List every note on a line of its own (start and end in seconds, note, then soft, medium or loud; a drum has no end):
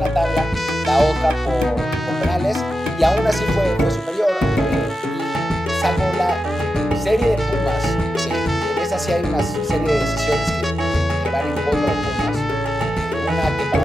0.00 0.47 A1 medium
0.05 0.31 C#3 medium
0.05 0.32 C#4 medium
0.05 0.32 C#5 medium
0.05 high bongo medium
0.05 high timbale medium
0.05 long guiro medium
0.21 0.52 B4 loud
0.21 high bongo soft
0.21 high conga soft
0.37 0.62 E3 medium
0.37 0.63 E4 medium
0.37 0.63 A4 medium
0.37 high bongo medium
0.37 high conga loud
0.37 high timbale medium
0.37 short guiro medium
0.37 claves medium
0.52 0.96 E2 loud
0.52 0.83 B4 loud
0.52 short guiro medium
0.68 0.81 E3 medium
0.68 0.81 E4 medium
0.68 0.81 A4 medium
0.68 high bongo medium
0.68 high conga soft
0.68 high timbale medium
0.68 long guiro medium
0.84 1.10 E3 medium
0.84 1.10 E4 medium
0.84 1.10 A4 medium
0.84 1.34 A4 loud
0.84 high bongo soft
0.84 high conga soft
0.84 high timbale medium
0.84 claves medium
0.99 1.72 B1 medium
0.99 high bongo soft
0.99 low bongo medium
0.99 high conga medium
0.99 high timbale medium
0.99 low timbale medium
0.99 short guiro medium
1.15 1.41 B2 medium
1.15 1.41 B3 medium
1.15 1.41 B4 medium
1.15 high bongo soft
1.15 short guiro medium
1.30 1.47 F#4 loud
1.30 high bongo medium
1.30 high timbale loud
1.30 long guiro medium
1.30 claves medium
1.46 1.59 D#3 medium
1.46 1.59 D#4 medium
1.46 1.61 E4 medium
1.46 1.59 F#4 medium
1.46 high bongo soft
1.46 high conga soft
1.61 1.74 B2 medium
1.61 1.75 B3 medium
1.61 1.70 D#4 medium
1.61 1.75 B4 medium
1.61 high bongo medium
1.61 high conga loud
1.61 high timbale medium
1.61 short guiro medium
1.77 2.21 B2 loud
1.77 2.03 D#3 medium
1.77 2.03 D#4 medium
1.77 2.36 D#4 loud
1.77 2.03 F#4 medium
1.77 short guiro medium
1.92 high bongo medium
1.92 high conga soft
1.92 low conga medium
1.92 high timbale medium
1.92 long guiro medium
1.92 claves medium
2.08 2.34 D#3 medium
2.08 2.34 D#4 medium
2.08 2.34 F#4 medium
2.08 high bongo soft
2.08 high conga soft
2.23 2.96 E2 medium
2.23 high bongo soft
2.23 low bongo medium
2.23 high timbale medium
2.23 short guiro medium
2.23 claves medium
2.39 2.52 B2 medium
2.39 2.52 B3 medium
2.39 2.53 B4 medium
2.39 high bongo soft
2.39 high conga medium
2.39 short guiro medium
2.55 2.81 B2 medium
2.55 2.81 B3 medium
2.55 2.73 E4 medium
2.55 2.81 B4 medium
2.55 high bongo medium
2.55 high conga soft
2.55 high timbale medium
2.55 long guiro medium
2.71 3.02 G#4 medium
2.71 high bongo soft
2.71 high conga soft
2.86 3.12 E3 medium
2.86 3.12 E4 medium
2.86 3.12 G#4 medium
2.86 high bongo medium
2.86 high conga loud
2.86 high timbale medium
2.86 short guiro medium
2.86 claves medium
3.01 3.45 B1 loud
3.01 3.19 G#4 loud
3.01 short guiro medium
3.17 3.30 E3 medium
3.17 3.31 E4 medium
3.17 3.31 G#4 medium
3.17 3.32 A4 loud
3.17 high bongo medium
3.17 high conga soft
3.17 high timbale medium
3.17 long guiro medium
3.32 3.59 E3 medium
3.32 3.59 E4 medium
3.32 3.59 G#4 medium
3.32 3.76 B4 loud
3.32 high bongo soft
3.32 high timbale medium
3.32 claves medium
3.48 3.77 A1 loud
3.48 high bongo soft
3.48 low bongo medium
3.48 high conga medium
3.48 high timbale medium
3.48 low timbale medium
3.48 short guiro medium
3.64 3.77 A2 medium
3.64 3.77 A3 medium
3.64 3.77 A4 medium
3.64 high bongo soft
3.64 short guiro medium
3.79 3.91 A1 loud
3.79 3.90 A3 medium
3.79 3.89 C#4 loud
3.79 4.23 E4 medium
3.79 3.89 E4 loud
3.79 low bongo medium
3.79 high conga loud
3.79 high timbale loud
3.79 long guiro medium
3.79 claves loud
4.26 4.55 F#4 loud
4.41 4.53 A1 loud
4.41 4.52 A3 medium
4.41 4.52 C#4 medium
4.41 4.52 E4 medium
4.41 low bongo loud
4.41 high conga loud
4.41 high timbale loud
4.41 long guiro medium
4.41 claves medium
4.57 4.69 A1 loud
4.57 4.68 A3 loud
4.57 4.68 C#4 loud
4.57 4.68 E4 loud
4.57 4.87 G#4 medium
4.57 low bongo loud
4.57 high conga loud
4.57 high timbale loud
4.57 long guiro loud
4.57 claves loud
4.72 4.84 A1 loud
4.72 4.84 A3 loud
4.72 4.84 C#4 medium
4.72 4.84 E4 medium
4.72 low bongo medium
4.72 high conga loud
4.72 high timbale loud
4.72 long guiro loud
4.72 claves loud
4.89 5.18 A4 medium
5.04 5.30 C#3 medium
5.04 5.30 C#4 medium
5.04 5.30 C#5 medium
5.04 cowbell medium
5.04 high conga soft
5.04 long guiro medium
5.20 5.63 A4 loud
5.20 cowbell medium
5.20 high conga soft
5.20 low agogo medium
5.35 5.61 E3 medium
5.35 5.61 E4 medium
5.35 5.61 A4 medium
5.35 cowbell medium
5.35 high conga loud
5.35 low agogo loud
5.35 short guiro medium
5.35 claves medium
5.50 5.94 E2 loud
5.50 cowbell medium
5.50 short guiro medium
5.66 5.80 E3 medium
5.66 5.80 E4 medium
5.66 5.80 A4 medium
5.66 5.81 C#5 loud
5.66 cowbell loud
5.66 high conga soft
5.66 low agogo medium
5.66 long guiro medium
5.82 6.08 E3 medium
5.82 6.08 E4 medium
5.82 6.08 A4 loud
5.82 5.97 B4 loud
5.82 high conga soft
5.82 low agogo loud
5.82 claves medium
5.97 6.69 E2 loud
5.97 6.27 A4 loud
5.97 cowbell medium
5.97 high conga medium
5.97 short guiro medium
6.13 6.38 G#3 medium
6.13 6.39 G#4 medium
6.13 6.39 B4 medium
6.13 cowbell medium
6.13 low agogo medium
6.13 short guiro medium
6.28 6.44 G#4 medium
6.28 cowbell loud
6.28 high conga soft
6.28 low agogo loud
6.28 long guiro medium
6.28 claves medium
6.44 6.57 D3 medium
6.44 6.57 D4 medium
6.44 6.88 G#4 medium
6.44 6.57 D5 medium
6.44 high conga soft
6.44 low agogo medium
6.59 6.72 G#3 medium
6.59 6.72 G#4 medium
6.59 6.73 B4 medium
6.59 cowbell medium
6.59 high conga loud
6.59 low agogo medium
6.59 short guiro medium
6.75 7.18 B1 loud
6.75 7.01 D3 loud
6.75 7.01 D4 medium
6.75 7.01 D5 loud
6.75 cowbell medium
6.75 short guiro medium
6.91 cowbell loud
6.91 high conga soft
6.91 low conga loud
6.91 low agogo loud
6.91 long guiro medium
6.91 claves medium
7.06 7.19 G#3 medium
7.06 7.19 G#4 medium
7.06 7.19 B4 medium
7.06 high conga soft
7.06 low agogo medium
7.21 7.94 A1 loud
7.21 7.47 D3 medium
7.21 7.47 D4 medium
7.21 7.47 D5 medium
7.21 cowbell medium
7.21 high conga soft
7.21 low timbale medium
7.21 low agogo loud
7.21 short guiro medium
7.21 claves medium
7.37 7.67 A4 medium
7.37 cowbell medium
7.37 high conga medium
7.37 short guiro medium
7.52 7.78 C#3 medium
7.52 7.78 C#4 medium
7.52 7.78 C#5 medium
7.52 cowbell loud
7.52 long guiro medium
7.68 8.12 A4 medium
7.68 cowbell medium
7.68 high conga soft
7.68 low agogo medium
7.84 8.09 E3 medium
7.84 8.10 E4 medium
7.84 8.10 A4 medium
7.84 cowbell medium
7.84 high conga loud
7.84 low agogo loud
7.84 short guiro medium
7.84 claves medium
7.98 8.42 E2 loud
7.98 cowbell medium
7.98 short guiro medium
8.15 8.28 E3 medium
8.15 8.28 E4 medium
8.15 8.28 A4 medium
8.15 8.23 C#5 loud
8.15 cowbell loud
8.15 high conga soft
8.15 low agogo medium
8.15 long guiro medium
8.31 8.56 E3 medium
8.31 8.56 E4 medium
8.31 8.56 A4 medium
8.31 8.46 B4 loud
8.31 low agogo loud
8.31 claves medium
8.46 9.18 E2 medium
8.46 8.76 A4 loud
8.46 cowbell medium
8.46 high conga medium
8.46 short guiro medium
8.61 8.87 G#3 medium
8.61 8.87 G#4 medium
8.61 8.87 B4 medium
8.61 cowbell medium
8.61 low agogo medium
8.61 short guiro medium
8.77 8.85 G#4 medium
8.77 cowbell loud
8.77 high conga soft
8.77 low agogo loud
8.77 long guiro medium
8.77 claves medium
8.92 9.05 D3 medium
8.92 9.06 D4 medium
8.92 9.36 G#4 medium
8.92 9.06 D5 medium
8.92 high conga soft
8.92 low agogo medium
9.08 9.21 G#3 medium
9.08 9.21 G#4 medium
9.08 9.21 B4 medium
9.08 cowbell medium
9.08 high conga medium
9.08 low agogo medium
9.08 short guiro medium
9.23 9.67 B1 loud
9.23 9.49 D3 loud
9.23 9.49 D4 medium
9.23 9.49 D5 medium
9.23 cowbell medium
9.23 short guiro medium
9.39 cowbell loud
9.39 high conga soft
9.39 low conga medium
9.39 low agogo loud
9.39 long guiro medium
9.39 claves medium
9.54 9.67 G#3 medium
9.54 9.67 G#4 medium
9.54 9.67 B4 medium
9.54 high conga soft
9.54 low agogo medium
9.69 10.42 A1 loud
9.69 9.96 D3 medium
9.69 9.96 D4 medium
9.69 9.96 D5 medium
9.69 cowbell medium
9.69 low agogo loud
9.69 short guiro medium
9.69 claves medium
9.85 10.15 E5 loud
9.85 cowbell medium
9.85 high conga medium
9.85 short guiro medium
10.01 10.27 C#3 medium
10.01 10.27 C#4 medium
10.01 10.27 C#5 medium
10.01 cowbell loud
10.01 high conga soft
10.01 long guiro medium
10.17 10.61 E5 loud
10.17 cowbell medium
10.17 high conga soft
10.17 low agogo medium
10.32 10.58 E3 medium
10.32 10.58 E4 medium
10.32 10.58 A4 medium
10.32 cowbell medium
10.32 high conga loud
10.32 low agogo loud
10.32 short guiro medium
10.32 claves medium
10.47 10.91 E2 loud
10.47 cowbell medium
10.47 short guiro medium
10.63 10.76 E3 medium
10.63 10.76 E4 medium
10.63 10.76 A4 medium
10.63 10.70 C#5 loud
10.63 cowbell loud
10.63 high conga soft
10.63 low agogo medium
10.63 long guiro medium
10.78 11.05 E3 medium
10.78 11.04 E4 medium
10.78 11.05 A4 medium
10.78 11.23 C#5 loud
10.78 high conga soft
10.78 low agogo loud
10.78 claves medium
10.94 11.66 E2 medium
10.94 cowbell medium
10.94 high conga medium
10.94 short guiro medium
11.10 11.36 G#3 medium
11.10 11.36 G#4 medium
11.10 11.36 B4 medium
11.10 cowbell medium
11.10 high conga medium
11.10 low agogo medium
11.10 short guiro medium
11.25 11.55 B4 medium
11.25 cowbell loud
11.25 high conga soft
11.25 low agogo loud
11.25 long guiro medium
11.25 claves medium
11.41 11.54 D3 medium
11.41 11.54 D4 medium
11.41 11.54 D5 loud
11.41 high conga soft
11.41 low agogo medium
11.56 11.70 G#3 medium
11.56 11.70 G#4 medium
11.56 11.74 B4 loud
11.56 11.70 B4 medium
11.56 cowbell medium
11.56 high conga loud
11.56 low agogo medium
11.56 short guiro medium
11.72 12.16 B1 loud
11.72 11.98 D3 loud
11.72 11.98 D4 medium
11.72 12.29 G#4 loud
11.72 11.98 D5 loud
11.72 cowbell medium
11.72 short guiro medium
11.87 cowbell loud
11.87 high conga soft
11.87 low conga medium
11.87 low agogo loud
11.87 long guiro medium
11.87 claves medium
12.03 12.16 G#3 medium
12.03 12.16 G#4 medium
12.03 12.17 B4 medium
12.03 high conga soft
12.03 low conga medium
12.03 low agogo medium
12.18 12.91 A1 loud
12.18 12.45 D3 medium
12.18 12.45 D4 medium
12.18 12.45 D5 medium
12.18 cowbell medium
12.18 high conga soft
12.18 low agogo loud
12.18 short guiro medium
12.18 claves medium
12.28 12.37 B4 medium
12.34 12.66 A4 loud
12.34 cowbell medium
12.34 high conga medium
12.34 short guiro medium
12.50 12.76 C#3 medium
12.50 12.76 C#4 medium
12.50 12.76 C#5 medium
12.50 cowbell loud
12.50 long guiro medium
12.65 13.15 A4 loud
12.65 cowbell medium
12.65 high conga soft
12.65 low agogo medium
12.81 13.07 E3 medium
12.81 13.07 E4 medium
12.81 13.07 A4 medium
12.81 cowbell medium
12.81 high conga loud
12.81 low agogo loud
12.81 short guiro medium
12.81 claves medium
12.97 13.40 E2 loud
12.97 cowbell medium
12.97 short guiro medium
13.12 13.25 E3 medium
13.12 13.25 E4 medium
13.12 13.25 A4 medium
13.12 13.30 C#5 loud
13.12 cowbell loud
13.12 high conga soft
13.12 low agogo medium
13.12 long guiro medium
13.27 13.53 E3 medium
13.27 13.54 E4 medium
13.27 13.54 A4 medium
13.27 13.76 B4 loud
13.27 high conga soft
13.27 low agogo loud
13.27 claves medium
13.43 13.72 E2 loud
13.43 cowbell medium
13.43 high conga medium
13.43 short guiro medium
13.58 13.72 G#3 medium
13.58 13.72 G#4 medium
13.58 13.72 B4 medium
13.58 cowbell medium
13.58 high conga medium
13.58 low agogo medium
13.58 short guiro medium
13.74 13.83 E2 loud
13.74 13.83 D4 loud
13.74 13.83 E4 loud
13.74 13.83 G#4 loud
13.74 13.83 C#5 loud
13.74 cowbell loud
13.74 high conga loud
13.74 high timbale loud
13.74 long guiro loud
13.74 claves loud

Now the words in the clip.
la tabla, la otra por, por, penales, y aún así fue, fue superior. Eh, y salvo la serie de Pumas, que en esa sí hay una serie de decisiones que, van en contra de Pumas. Eh, una que para